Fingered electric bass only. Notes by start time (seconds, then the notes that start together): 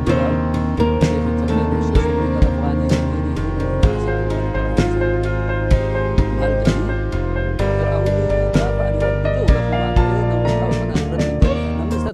0.07 D#2
0.78 D#2
1.01 D#2
2.42 D#2
3.37 F1
3.83 G#1
4.55 G#1
4.78 G#1
6.18 G#1
7.13 F1
7.59 G1
8.29 G1
8.53 G1
9.48 A#1
9.96 A#1
10.94 D2
11.42 D#2